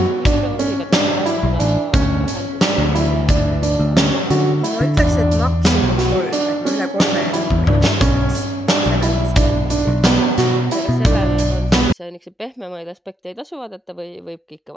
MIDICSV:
0, 0, Header, 1, 4, 480
1, 0, Start_track
1, 0, Key_signature, 2, "minor"
1, 0, Tempo, 674157
1, 1381, Time_signature, 9, 3, 24, 8
1, 8491, End_track
2, 0, Start_track
2, 0, Title_t, "Grand piano"
2, 0, Program_c, 0, 0
2, 180, Note_on_c, 0, 62, 74
2, 310, Note_off_c, 0, 62, 0
2, 421, Note_on_c, 0, 61, 69
2, 551, Note_off_c, 0, 61, 0
2, 658, Note_on_c, 0, 62, 74
2, 789, Note_off_c, 0, 62, 0
2, 894, Note_on_c, 0, 64, 69
2, 1026, Note_off_c, 0, 64, 0
2, 1133, Note_on_c, 0, 62, 67
2, 1265, Note_off_c, 0, 62, 0
2, 1377, Note_on_c, 0, 61, 83
2, 1638, Note_off_c, 0, 61, 0
2, 1857, Note_on_c, 0, 62, 73
2, 1988, Note_off_c, 0, 62, 0
2, 2099, Note_on_c, 0, 64, 68
2, 2230, Note_off_c, 0, 64, 0
2, 2343, Note_on_c, 0, 62, 75
2, 2472, Note_off_c, 0, 62, 0
2, 2579, Note_on_c, 0, 62, 69
2, 2710, Note_off_c, 0, 62, 0
2, 2822, Note_on_c, 0, 61, 73
2, 2952, Note_off_c, 0, 61, 0
2, 3064, Note_on_c, 0, 66, 71
2, 3194, Note_off_c, 0, 66, 0
2, 3300, Note_on_c, 0, 64, 61
2, 3430, Note_off_c, 0, 64, 0
2, 3539, Note_on_c, 0, 62, 84
2, 3800, Note_off_c, 0, 62, 0
2, 4019, Note_on_c, 0, 59, 69
2, 4150, Note_off_c, 0, 59, 0
2, 4259, Note_on_c, 0, 66, 64
2, 4389, Note_off_c, 0, 66, 0
2, 4501, Note_on_c, 0, 62, 75
2, 4632, Note_off_c, 0, 62, 0
2, 4736, Note_on_c, 0, 61, 66
2, 4868, Note_off_c, 0, 61, 0
2, 4977, Note_on_c, 0, 62, 69
2, 5108, Note_off_c, 0, 62, 0
2, 5220, Note_on_c, 0, 64, 62
2, 5351, Note_off_c, 0, 64, 0
2, 5463, Note_on_c, 0, 62, 64
2, 5593, Note_off_c, 0, 62, 0
2, 5700, Note_on_c, 0, 61, 81
2, 5961, Note_off_c, 0, 61, 0
2, 6179, Note_on_c, 0, 62, 72
2, 6310, Note_off_c, 0, 62, 0
2, 6426, Note_on_c, 0, 64, 68
2, 6555, Note_off_c, 0, 64, 0
2, 6665, Note_on_c, 0, 62, 70
2, 6794, Note_off_c, 0, 62, 0
2, 6908, Note_on_c, 0, 62, 70
2, 7036, Note_off_c, 0, 62, 0
2, 7149, Note_on_c, 0, 59, 73
2, 7277, Note_off_c, 0, 59, 0
2, 7392, Note_on_c, 0, 66, 66
2, 7519, Note_off_c, 0, 66, 0
2, 7631, Note_on_c, 0, 64, 66
2, 7759, Note_off_c, 0, 64, 0
2, 7875, Note_on_c, 0, 62, 80
2, 8131, Note_off_c, 0, 62, 0
2, 8349, Note_on_c, 0, 59, 73
2, 8477, Note_off_c, 0, 59, 0
2, 8491, End_track
3, 0, Start_track
3, 0, Title_t, "Picked electric bass"
3, 0, Program_c, 1, 34
3, 1021, Note_on_c, 1, 35, 78
3, 1130, Note_off_c, 1, 35, 0
3, 1140, Note_on_c, 1, 33, 77
3, 1250, Note_off_c, 1, 33, 0
3, 1380, Note_on_c, 1, 38, 79
3, 1598, Note_off_c, 1, 38, 0
3, 1981, Note_on_c, 1, 38, 79
3, 2673, Note_off_c, 1, 38, 0
3, 2702, Note_on_c, 1, 38, 78
3, 2919, Note_off_c, 1, 38, 0
3, 3064, Note_on_c, 1, 50, 84
3, 3281, Note_off_c, 1, 50, 0
3, 3422, Note_on_c, 1, 50, 77
3, 3531, Note_off_c, 1, 50, 0
3, 3544, Note_on_c, 1, 40, 92
3, 4115, Note_off_c, 1, 40, 0
3, 4145, Note_on_c, 1, 35, 74
3, 4361, Note_off_c, 1, 35, 0
3, 5344, Note_on_c, 1, 40, 76
3, 5452, Note_off_c, 1, 40, 0
3, 5466, Note_on_c, 1, 37, 76
3, 5573, Note_off_c, 1, 37, 0
3, 5704, Note_on_c, 1, 35, 83
3, 5921, Note_off_c, 1, 35, 0
3, 6308, Note_on_c, 1, 35, 70
3, 6997, Note_off_c, 1, 35, 0
3, 7029, Note_on_c, 1, 35, 76
3, 7244, Note_off_c, 1, 35, 0
3, 7390, Note_on_c, 1, 47, 79
3, 7604, Note_off_c, 1, 47, 0
3, 7751, Note_on_c, 1, 47, 72
3, 7856, Note_off_c, 1, 47, 0
3, 7866, Note_on_c, 1, 35, 92
3, 8436, Note_off_c, 1, 35, 0
3, 8491, End_track
4, 0, Start_track
4, 0, Title_t, "Drums"
4, 180, Note_on_c, 9, 36, 84
4, 180, Note_on_c, 9, 42, 69
4, 251, Note_off_c, 9, 36, 0
4, 251, Note_off_c, 9, 42, 0
4, 422, Note_on_c, 9, 42, 53
4, 493, Note_off_c, 9, 42, 0
4, 659, Note_on_c, 9, 38, 89
4, 659, Note_on_c, 9, 42, 63
4, 730, Note_off_c, 9, 38, 0
4, 730, Note_off_c, 9, 42, 0
4, 898, Note_on_c, 9, 42, 49
4, 969, Note_off_c, 9, 42, 0
4, 1139, Note_on_c, 9, 42, 52
4, 1210, Note_off_c, 9, 42, 0
4, 1380, Note_on_c, 9, 36, 105
4, 1382, Note_on_c, 9, 42, 77
4, 1451, Note_off_c, 9, 36, 0
4, 1453, Note_off_c, 9, 42, 0
4, 1622, Note_on_c, 9, 42, 55
4, 1693, Note_off_c, 9, 42, 0
4, 1859, Note_on_c, 9, 38, 103
4, 1859, Note_on_c, 9, 42, 75
4, 1931, Note_off_c, 9, 38, 0
4, 1931, Note_off_c, 9, 42, 0
4, 2104, Note_on_c, 9, 42, 55
4, 2175, Note_off_c, 9, 42, 0
4, 2341, Note_on_c, 9, 36, 89
4, 2341, Note_on_c, 9, 42, 73
4, 2412, Note_off_c, 9, 36, 0
4, 2412, Note_off_c, 9, 42, 0
4, 2585, Note_on_c, 9, 42, 59
4, 2656, Note_off_c, 9, 42, 0
4, 2825, Note_on_c, 9, 38, 88
4, 2825, Note_on_c, 9, 42, 69
4, 2896, Note_off_c, 9, 38, 0
4, 2896, Note_off_c, 9, 42, 0
4, 3065, Note_on_c, 9, 42, 52
4, 3136, Note_off_c, 9, 42, 0
4, 3306, Note_on_c, 9, 42, 57
4, 3377, Note_off_c, 9, 42, 0
4, 3541, Note_on_c, 9, 36, 107
4, 3541, Note_on_c, 9, 42, 74
4, 3612, Note_off_c, 9, 36, 0
4, 3612, Note_off_c, 9, 42, 0
4, 3784, Note_on_c, 9, 42, 51
4, 3855, Note_off_c, 9, 42, 0
4, 4023, Note_on_c, 9, 38, 97
4, 4023, Note_on_c, 9, 42, 68
4, 4094, Note_off_c, 9, 38, 0
4, 4094, Note_off_c, 9, 42, 0
4, 4264, Note_on_c, 9, 38, 29
4, 4264, Note_on_c, 9, 42, 50
4, 4335, Note_off_c, 9, 38, 0
4, 4335, Note_off_c, 9, 42, 0
4, 4505, Note_on_c, 9, 42, 63
4, 4576, Note_off_c, 9, 42, 0
4, 4746, Note_on_c, 9, 42, 50
4, 4817, Note_off_c, 9, 42, 0
4, 4984, Note_on_c, 9, 38, 90
4, 4984, Note_on_c, 9, 42, 64
4, 5055, Note_off_c, 9, 38, 0
4, 5055, Note_off_c, 9, 42, 0
4, 5224, Note_on_c, 9, 42, 52
4, 5295, Note_off_c, 9, 42, 0
4, 5343, Note_on_c, 9, 36, 49
4, 5414, Note_off_c, 9, 36, 0
4, 5462, Note_on_c, 9, 45, 59
4, 5534, Note_off_c, 9, 45, 0
4, 5581, Note_on_c, 9, 38, 84
4, 5652, Note_off_c, 9, 38, 0
4, 5703, Note_on_c, 9, 36, 110
4, 5703, Note_on_c, 9, 42, 81
4, 5774, Note_off_c, 9, 42, 0
4, 5775, Note_off_c, 9, 36, 0
4, 5944, Note_on_c, 9, 42, 53
4, 6015, Note_off_c, 9, 42, 0
4, 6183, Note_on_c, 9, 38, 89
4, 6183, Note_on_c, 9, 42, 72
4, 6254, Note_off_c, 9, 38, 0
4, 6254, Note_off_c, 9, 42, 0
4, 6426, Note_on_c, 9, 42, 53
4, 6497, Note_off_c, 9, 42, 0
4, 6664, Note_on_c, 9, 42, 67
4, 6666, Note_on_c, 9, 36, 89
4, 6735, Note_off_c, 9, 42, 0
4, 6737, Note_off_c, 9, 36, 0
4, 6907, Note_on_c, 9, 42, 59
4, 6979, Note_off_c, 9, 42, 0
4, 7146, Note_on_c, 9, 38, 88
4, 7146, Note_on_c, 9, 42, 69
4, 7217, Note_off_c, 9, 38, 0
4, 7217, Note_off_c, 9, 42, 0
4, 7388, Note_on_c, 9, 38, 28
4, 7388, Note_on_c, 9, 42, 55
4, 7459, Note_off_c, 9, 38, 0
4, 7459, Note_off_c, 9, 42, 0
4, 7627, Note_on_c, 9, 42, 57
4, 7698, Note_off_c, 9, 42, 0
4, 7867, Note_on_c, 9, 36, 107
4, 7867, Note_on_c, 9, 42, 76
4, 7938, Note_off_c, 9, 36, 0
4, 7938, Note_off_c, 9, 42, 0
4, 8106, Note_on_c, 9, 42, 54
4, 8177, Note_off_c, 9, 42, 0
4, 8346, Note_on_c, 9, 38, 94
4, 8346, Note_on_c, 9, 42, 68
4, 8417, Note_off_c, 9, 38, 0
4, 8417, Note_off_c, 9, 42, 0
4, 8491, End_track
0, 0, End_of_file